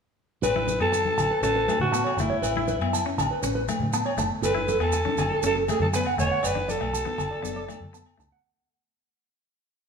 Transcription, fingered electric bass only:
0.42 0.77 A1 medium
0.80 1.03 F#2 medium
1.17 1.29 A1 medium
1.42 1.65 A1 medium
1.79 2.02 A2 medium
2.17 2.29 F#1 medium
2.42 2.76 A1 medium
2.79 3.02 F#2 medium
3.17 3.29 A1 medium
3.43 3.66 A1 medium
3.79 4.03 A2 medium
4.17 4.29 F#1 medium
4.41 4.76 F#1 medium
4.79 5.03 E2 medium
5.17 5.29 F#1 medium
5.42 5.65 F#1 medium
5.79 6.03 F#2 medium
6.17 6.29 E1 medium
6.43 6.77 F#1 medium
6.81 7.04 B1 medium
7.18 7.29 F#1 medium
7.43 7.66 F#1 medium
7.80 8.03 F#2 medium
8.18 8.30 C#2 medium

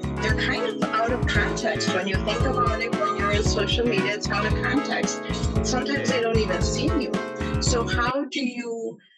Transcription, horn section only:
0.17 0.25 G#3 loud
0.17 0.25 F#4 medium
0.17 0.25 B4 loud
0.56 0.65 A3 loud
0.56 0.65 G#4 medium
0.56 0.65 C#5 loud
0.83 1.21 A3 loud
0.83 1.21 G#4 loud
0.83 1.21 C#5 loud
1.87 1.96 A3 medium
1.87 1.96 G#4 loud
1.87 1.96 C#5 loud
2.28 2.36 A3 loud
2.28 2.36 G#4 medium
2.28 2.36 C#5 loud
2.66 2.76 A3 medium
2.66 2.75 F#4 loud
2.66 2.75 C5 loud
2.92 3.31 A3 loud
2.92 3.31 F#4 loud
2.92 3.31 C5 loud
3.97 4.06 G#3 loud
3.97 4.06 F#4 loud
3.97 4.07 B4 loud
4.38 4.46 G#3 medium
4.38 4.46 F#4 loud
4.38 4.46 B4 loud
4.76 4.85 A3 loud
4.76 4.86 G#4 loud
4.76 4.85 C#5 loud
5.03 5.41 A3 loud
5.03 5.41 G#4 medium
5.03 5.41 C#5 loud
6.08 6.18 A3 medium
6.08 6.17 G#4 loud
6.08 6.17 C#5 loud
6.49 6.57 A3 medium
6.49 6.57 G#4 loud
6.49 6.57 C#5 loud
6.87 6.96 A3 loud
6.87 6.96 F#4 loud
6.87 6.96 C5 loud
7.14 7.52 A3 loud
7.14 7.52 F#4 loud
7.14 7.52 C5 loud

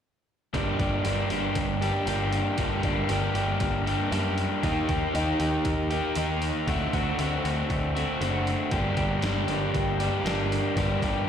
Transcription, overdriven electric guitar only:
0.53 1.04 G2 medium
0.53 1.04 D3 medium
0.53 0.81 G3 medium
0.53 0.80 A#3 medium
0.53 0.80 D4 medium
0.53 0.79 G4 medium
0.80 1.05 G3 soft
0.80 1.06 A#3 medium
0.80 1.06 D4 medium
0.80 1.06 G4 medium
1.05 2.57 G2 medium
1.05 1.56 D3 medium
1.05 1.32 G3 medium
1.05 1.32 A#3 medium
1.05 1.31 D4 medium
1.05 1.30 G4 medium
1.30 1.83 G3 soft
1.30 1.82 A#3 soft
1.30 1.80 D4 medium
1.30 1.81 G4 medium
1.81 2.06 G3 soft
1.81 2.07 A#3 soft
1.81 2.07 D4 medium
1.81 2.08 G4 medium
2.07 2.58 G3 medium
2.07 2.59 A#3 medium
2.07 2.58 D4 medium
2.07 2.60 G4 medium
2.58 3.08 G2 medium
2.58 3.09 D3 medium
2.58 2.86 G3 medium
2.58 2.85 A#3 medium
2.58 2.83 D4 medium
2.58 2.83 G4 medium
2.83 3.10 G3 medium
2.83 3.11 A#3 medium
2.83 3.10 D4 medium
2.83 3.11 G4 medium
3.09 3.61 G2 medium
3.09 3.61 D3 medium
3.09 3.36 G3 medium
3.09 3.36 A#3 medium
3.09 3.34 D4 medium
3.09 3.34 G4 medium
3.35 3.87 G3 soft
3.35 3.87 A#3 medium
3.35 3.86 D4 medium
3.35 3.85 G4 medium
3.87 4.11 G3 soft
3.87 4.12 A#3 medium
3.87 4.12 D4 medium
3.87 4.13 G4 medium
4.12 4.62 G3 medium
4.12 4.62 A#3 medium
4.12 4.62 D4 medium
4.12 4.63 G4 medium
4.63 5.12 D#3 medium
4.63 4.90 A#3 medium
4.63 4.88 D#4 medium
4.63 4.88 G4 medium
4.89 5.13 A#3 soft
4.89 5.14 D#4 medium
4.89 5.15 G4 medium
5.14 5.65 D#3 medium
5.14 5.40 A#3 medium
5.14 5.39 D#4 medium
5.14 5.38 G4 medium
5.39 5.91 A#3 soft
5.39 5.90 D#4 soft
5.39 5.89 G4 medium
5.90 6.16 A#3 medium
5.90 6.17 D#4 medium
5.90 6.17 G4 medium
6.17 6.66 D#3 medium
6.17 6.67 A#3 medium
6.17 6.67 D#4 medium
6.17 6.67 G4 medium
6.67 7.18 D3 medium
6.67 6.94 A3 medium
6.67 6.93 C4 medium
6.67 6.92 F#4 medium
6.93 7.18 A3 soft
6.93 7.19 C4 medium
6.93 7.20 F#4 medium
7.19 7.70 D3 medium
7.19 7.45 A3 medium
7.19 7.44 C4 medium
7.19 7.43 F#4 medium
7.44 7.96 A3 soft
7.44 7.96 C4 medium
7.44 7.94 F#4 medium
7.95 8.20 A3 soft
7.95 8.21 C4 soft
7.95 8.22 F#4 medium
8.21 8.71 D3 medium
8.21 8.71 A3 medium
8.21 8.71 C4 medium
8.21 8.72 F#4 medium
8.71 9.22 G2 medium
8.71 9.23 D3 medium
8.71 8.99 G3 medium
8.71 8.98 A#3 medium
8.71 8.97 D4 medium
8.71 8.97 G4 medium
8.97 9.24 G3 soft
8.97 9.24 A#3 soft
8.97 9.25 D4 medium
8.97 9.25 G4 medium
9.23 10.76 G2 medium
9.23 9.75 D3 medium
9.23 9.51 G3 medium
9.23 9.50 A#3 medium
9.23 9.49 D4 medium
9.23 9.48 G4 medium
9.49 10.01 G3 medium
9.49 10.01 A#3 medium
9.49 9.99 D4 medium
9.49 9.99 G4 medium
9.99 10.25 G3 medium
9.99 10.25 A#3 medium
9.99 10.25 D4 medium
9.99 10.27 G4 medium
10.25 10.78 G3 medium
10.25 10.78 A#3 medium
10.25 10.77 D4 medium
10.25 10.79 G4 medium
10.77 11.27 G2 medium
10.77 11.27 D3 medium
10.77 11.05 G3 medium
10.77 11.04 A#3 medium
10.77 11.03 D4 medium
10.77 11.03 G4 medium
11.03 11.28 G3 medium
11.03 11.29 A#3 medium
11.03 11.28 D4 medium
11.03 11.29 G4 medium

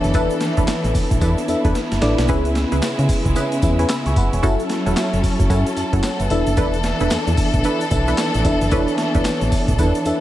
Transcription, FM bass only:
0.04 0.13 F#1 loud
0.14 0.28 E1 loud
0.57 0.66 E1 medium
0.84 0.93 A1 medium
1.11 1.20 A1 medium
1.22 1.35 E2 loud
1.49 1.55 E2 medium
1.65 1.73 E2 loud
1.92 2.01 F#1 medium
2.02 2.16 A1 loud
2.18 2.30 B1 loud
2.29 2.65 C#2 loud
2.72 2.81 C#2 medium
2.99 3.08 C#3 loud
3.25 3.34 C#2 medium
3.63 3.85 E2 loud
4.06 4.15 C#2 medium
4.16 4.30 F#1 loud
4.33 4.41 E1 loud
4.43 4.57 F#1 loud
4.86 4.95 E1 medium
5.13 5.22 F#1 medium
5.40 5.48 F#1 loud
5.50 5.64 F#2 loud
5.77 5.83 F#2 soft
5.93 6.02 F#2 loud
6.20 6.29 F#1 medium
6.30 6.44 E1 loud
6.47 6.55 F#1 medium
6.57 6.94 E1 loud
7.00 7.09 E1 loud
7.11 7.17 E2 medium
7.27 7.36 E2 loud
7.54 7.63 A1 medium
7.91 8.14 B1 loud
8.35 8.43 A1 medium
8.45 8.59 E1 medium
8.61 8.70 F#1 medium
8.72 8.86 E1 loud
9.15 9.24 E1 loud
9.42 9.50 A1 medium
9.68 9.77 A1 medium
9.79 9.93 E2 loud
10.06 10.12 E2 soft

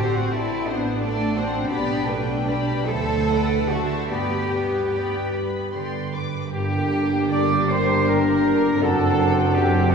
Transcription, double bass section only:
0.00 0.55 A1 soft
0.67 1.58 A1 medium
1.70 2.75 B1 medium
2.89 3.96 D2 medium
4.11 5.19 G2 soft
5.33 6.40 G2 soft
6.54 8.78 G1 soft
8.82 9.95 F#1 medium

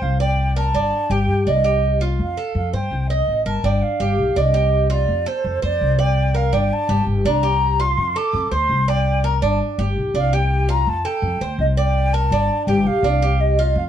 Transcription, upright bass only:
0.02 0.71 C2 loud
0.74 0.91 G1 medium
1.10 1.27 G1 loud
1.28 1.46 G2 medium
1.46 2.15 C2 loud
2.19 2.36 F2 medium
2.55 2.72 F2 loud
2.73 2.90 G2 medium
2.91 3.26 C2 medium
3.28 3.44 A1 medium
3.46 3.62 G1 medium
3.64 3.81 G1 loud
4.00 4.17 G1 loud
4.18 4.35 B1 medium
4.36 5.05 C2 medium
5.08 5.25 F2 loud
5.44 5.62 F2 loud
5.63 5.80 F2 medium
5.81 6.49 C2 loud
6.53 6.70 G1 loud
6.89 7.06 G1 loud
7.07 7.24 G1 medium
7.25 7.94 C2 loud
7.97 8.14 F2 loud
8.33 8.51 F2 loud
8.51 8.68 D2 medium
8.69 9.38 C2 loud
9.42 9.59 G1 loud
9.78 9.95 G1 loud
9.96 10.13 B1 medium
10.14 10.83 C2 medium
10.87 11.04 F2 loud
11.22 11.40 F2 loud
11.40 11.58 D2 medium
11.59 12.27 C2 loud
12.31 12.48 G1 loud
12.67 12.84 G1 loud
12.85 13.02 B1 medium
13.03 13.72 C2 loud
13.75 13.88 F2 loud

